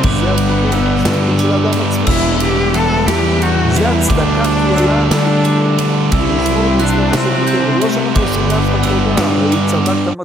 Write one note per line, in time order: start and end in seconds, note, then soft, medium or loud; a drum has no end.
0.00 1.01 G1 loud
0.00 0.71 G2 loud
0.00 4.06 G3 medium
0.00 2.05 D5 medium
0.00 4.05 B5 loud
0.00 kick loud
0.00 ride loud
0.04 0.71 D3 loud
0.04 0.73 G3 loud
0.04 1.73 B3 loud
0.04 0.72 B3 loud
0.04 0.73 D4 loud
0.04 4.06 B4 medium
0.04 0.72 D6 medium
0.38 ride medium
0.72 1.05 G2 medium
0.72 1.05 D3 medium
0.72 1.06 G3 medium
0.72 1.06 B3 medium
0.72 1.06 D4 medium
0.72 1.40 E6 medium
0.72 ride medium
1.05 2.02 G2 loud
1.05 1.72 G2 loud
1.05 1.72 D3 loud
1.05 1.73 G3 loud
1.05 1.73 B3 loud
1.05 1.74 D4 loud
1.05 snare loud
1.05 ride loud
1.39 2.07 D6 medium
1.39 ride medium
1.73 2.05 G2 medium
1.73 2.05 D3 medium
1.73 2.07 G3 loud
1.73 2.05 B3 loud
1.73 2.06 D4 loud
1.73 ride medium
2.06 3.04 E1 loud
2.06 2.73 E3 loud
2.06 2.74 G3 loud
2.06 2.74 B3 loud
2.06 2.38 E4 loud
2.06 2.75 E4 loud
2.06 4.08 E5 medium
2.06 2.74 E6 medium
2.06 kick loud
2.06 crash loud
2.40 2.76 G4 loud
2.40 ride medium
2.74 3.06 E3 medium
2.74 3.08 G3 medium
2.74 3.08 B3 loud
2.74 3.08 E4 medium
2.74 3.08 A4 loud
2.74 3.42 F#6 medium
2.74 ride medium
3.06 4.05 E2 loud
3.06 3.73 E3 loud
3.06 3.75 G3 loud
3.06 3.74 B3 loud
3.06 3.75 E4 loud
3.06 3.44 G4 loud
3.06 snare loud
3.06 ride loud
3.42 3.79 F#4 loud
3.42 4.09 G6 medium
3.42 ride medium
3.74 4.07 E3 medium
3.74 4.08 G3 loud
3.74 4.07 B3 loud
3.74 4.08 E4 loud
3.74 4.13 E4 loud
3.74 ride medium
4.08 5.07 D2 loud
4.08 4.75 D3 loud
4.08 4.77 G3 loud
4.08 4.76 A3 loud
4.08 4.77 D4 loud
4.08 10.15 G4 medium
4.08 6.10 A4 medium
4.08 6.10 D5 medium
4.08 6.10 A5 loud
4.08 4.77 D6 medium
4.08 kick loud
4.08 ride loud
4.12 5.12 D4 loud
4.44 ride medium
4.76 5.09 D3 medium
4.76 5.10 G3 medium
4.76 5.10 A3 medium
4.76 5.11 D4 loud
4.76 5.44 E6 medium
4.76 ride medium
5.10 5.77 D3 loud
5.10 6.08 D3 loud
5.10 5.78 G3 loud
5.10 5.78 A3 loud
5.10 5.78 D4 loud
5.10 5.84 D4 loud
5.10 snare loud
5.10 ride loud
5.44 6.12 D6 medium
5.44 ride medium
5.78 6.10 D3 medium
5.78 6.12 G3 loud
5.78 6.11 A3 loud
5.78 6.11 D4 medium
5.78 ride medium
6.12 7.10 C2 loud
6.12 6.79 C3 loud
6.12 6.80 G3 loud
6.12 6.80 C4 loud
6.12 6.80 E4 loud
6.12 6.84 E4 loud
6.12 8.14 C5 medium
6.12 8.14 E5 medium
6.12 8.14 C6 medium
6.12 6.80 E6 medium
6.12 kick loud
6.12 ride loud
6.46 ride medium
6.79 7.13 C3 medium
6.79 7.14 G3 medium
6.79 7.14 C4 loud
6.79 7.17 D4 loud
6.79 7.14 E4 loud
6.79 7.47 F#6 medium
6.79 ride medium
7.13 8.11 C3 loud
7.13 7.80 C3 loud
7.13 7.81 G3 loud
7.13 7.81 C4 loud
7.13 7.85 C4 loud
7.13 7.81 E4 loud
7.13 snare loud
7.13 ride loud
7.47 8.15 G6 medium
7.47 ride medium
7.81 8.13 C3 loud
7.81 8.15 G3 loud
7.81 8.17 A3 loud
7.81 8.14 C4 loud
7.81 8.14 E4 loud
7.81 ride medium
8.15 9.14 G1 loud
8.15 8.82 G2 loud
8.15 8.83 D3 loud
8.15 8.83 G3 loud
8.15 8.84 B3 loud
8.15 9.83 B3 medium
8.15 8.84 D4 loud
8.15 10.16 B4 medium
8.15 10.16 D5 medium
8.15 10.16 B5 loud
8.15 8.83 D6 medium
8.15 kick loud
8.15 ride loud
8.50 ride medium
8.83 9.16 G2 medium
8.83 9.17 D3 medium
8.83 9.18 G3 medium
8.83 9.18 B3 medium
8.83 9.19 D4 medium
8.83 9.51 E6 medium
8.83 ride medium
9.17 9.85 G2 loud
9.17 10.16 G2 loud
9.17 9.86 D3 loud
9.17 9.86 G3 loud
9.17 9.87 B3 loud
9.17 9.87 D4 loud
9.17 snare loud
9.17 ride loud
9.52 10.16 D6 medium
9.52 ride medium
9.86 10.16 G2 medium
9.86 10.16 D3 medium
9.86 10.16 G3 medium
9.86 10.16 B3 medium
9.86 10.16 D4 loud
9.86 ride medium